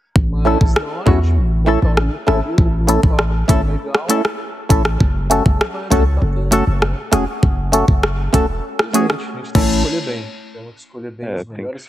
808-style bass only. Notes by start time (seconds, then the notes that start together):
0.16 A1
0.61 A1
1.07 E2
1.37 A1
1.82 A1
2.28 G#1
2.58 A1
3.03 A1
3.49 G#1
4.70 A1
5.00 F#1
5.46 F#1
5.91 C#2
6.22 F#1
6.67 F#1
7.12 E1
7.43 F#1
7.88 F#1
8.34 E1
9.55 A1